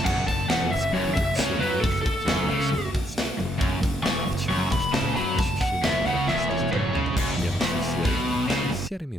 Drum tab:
CC |x---------------|----------------|----------------|----------------|
HH |--o-o-o-o-o-o-o-|o-o-o-o-o-o-o-o-|o-o-o-o-o-o-o-o-|o-o-o-o---------|
SD |----o-------o---|----o-------o---|----o-------o---|----o---o-------|
T1 |----------------|----------------|----------------|----------oo----|
T2 |----------------|----------------|----------------|------------o---|
FT |----------------|----------------|----------------|--------------oo|
BD |o-o-------o-----|o-o-------o-----|o-o-------o-----|o-o-------------|

CC |x---------------|
HH |--o-o-o-o-o-o-o-|
SD |----o-------o---|
T1 |----------------|
T2 |----------------|
FT |----------------|
BD |o-------o-------|